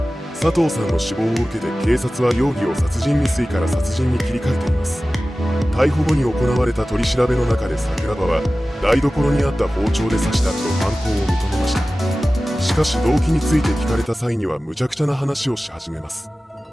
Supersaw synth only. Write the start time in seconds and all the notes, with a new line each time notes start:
Already playing: D3 E3 G3 B3 E4
2.78 G#3
4.67 F#4
6.56 C#3 A3 B3 E4
8.45 C#4
10.34 D3 F#3 A3 B3 F#4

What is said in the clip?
佐藤さんの死亡を受けて警察は容疑を殺人未遂から殺人に切り替えています。逮捕後に行われた取り調べの中で桜庭は、台所にあった包丁で刺したと犯行を認めました。しかし動機について聞かれた際には無茶苦茶な話をし始めます。